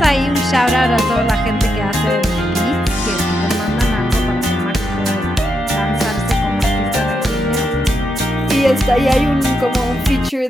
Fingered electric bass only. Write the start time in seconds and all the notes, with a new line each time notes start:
0.04 F2
0.68 D#2
1.16 C2
1.46 G#2
1.94 D#2
2.24 F2
2.72 F2
2.87 G2
3.20 F2
3.67 D2
3.97 B2
4.46 F2
4.75 G2
5.23 F2
5.37 D#2
5.70 D2
6.17 A#1
6.47 G2
6.95 D2
7.25 D#2
7.73 C#2
7.87 C2
8.20 A#1
8.65 G2
8.97 D#2
9.44 A#1
9.75 E2
10.06 F2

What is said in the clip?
ahí un shout out a toda la gente que hacen beats, que, que te mandan algo para que Max puede lanzarse como artista reggaetonero. Y está, y hay un como un feature